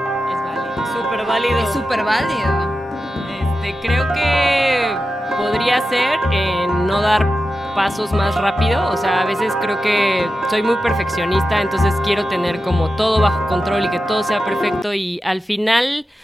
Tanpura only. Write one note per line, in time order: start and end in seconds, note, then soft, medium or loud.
0.00 1.71 G2 medium
0.00 2.31 C3 medium
0.00 0.57 G3 medium
0.57 1.15 G3 medium
1.15 2.89 G3 medium
1.72 4.04 G2 medium
2.31 4.59 C3 medium
2.89 3.46 G3 medium
3.46 5.18 G3 medium
4.05 6.31 G2 medium
4.60 6.88 C3 medium
5.18 5.73 G3 medium
5.73 7.44 G3 medium
6.31 8.55 G2 medium
6.88 9.11 C3 medium
7.44 8.00 G3 medium
8.00 9.66 G3 medium
8.55 10.79 G2 medium
9.12 11.34 C3 medium
9.66 10.23 G3 medium
10.23 11.88 G3 medium
10.79 12.99 G2 medium
11.34 13.56 C3 medium
11.88 12.43 G3 medium
12.43 14.10 G3 medium
13.00 14.82 G2 medium
13.56 14.82 C3 medium
14.10 14.64 G3 medium
14.64 14.82 G3 medium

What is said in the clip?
Es válido. ¿eh? Súper válido. es súper válido. Este, creo que podría ser en no dar pasos más rápido, o sea, a veces creo que soy muy perfeccionista, entonces quiero tener como todo bajo control y que todo sea perfecto y al final,